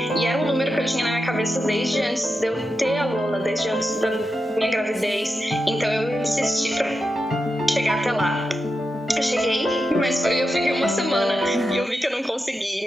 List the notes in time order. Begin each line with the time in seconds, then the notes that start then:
Already playing: D#3 A3 B3 F#4 B4 F#5 G#5
0.10 E3 C5
0.41 A3 C4 E4
0.71 A3 C4 E4
1.02 E3
1.33 G#3 B3 E4
1.64 G#3 B3 E4
1.93 A3 D5
2.09 A3
2.24 E4 C5
2.40 A3
2.55 C4 A4
2.70 A3
2.84 E3 B4
3.00 B3
3.15 G#4 C5
3.29 B3
3.43 D4 D5
3.58 B3 E5
3.73 A3 C5
3.89 A3
4.03 A4 E5
4.18 A3
4.32 C4 F5
4.49 A3
4.61 A3 E5
4.77 C4
4.92 A4
5.07 A3
5.21 C4
5.37 A3
5.51 D3 G5
5.67 A3
5.82 A4 F5
5.97 A3
6.12 D4 D5
6.27 A3
6.42 A3 E5
6.57 C#4
6.71 A4 F5
6.88 C#4
7.01 G4 G5
7.16 C#4 A5
7.30 D3 F5
7.46 A3
7.59 F4 A5
7.74 A3
7.89 D4 B5
8.05 A3
8.19 D3 A5
8.35 D4
8.50 F4
8.64 A3
8.78 D4
8.94 A3
9.08 A3 F5
9.23 C4
9.37 A4 E5
9.51 C4
9.65 F4 C5
9.80 C4
9.95 F3 D5
10.10 C4
10.24 A4 E5
10.40 C4
10.54 F4 F5
10.68 C4
10.83 G3 E5
10.98 B3
11.12 G4 D5
11.28 B3
11.41 F4 B4
11.57 B3
11.70 G3 D5